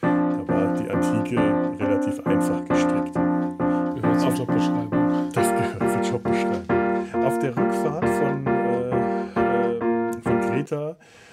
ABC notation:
X:1
M:6/8
L:1/8
Q:3/8=45
K:Dm
V:1 name="Grand piano"
[F,CD] [F,CD] [F,CD] [F,CD] [CD] [F,CD] | [F,CD] [F,CD] [F,CD] [F,CD] [F,CD] [F,CD] | [G,B,F] [G,B,F] [G,B,F] [G,B,F] [B,F] [G,B,F] | [G,B,F] [G,B,F] [G,B,F] [G,B,F] [B,F] [G,B,F] |]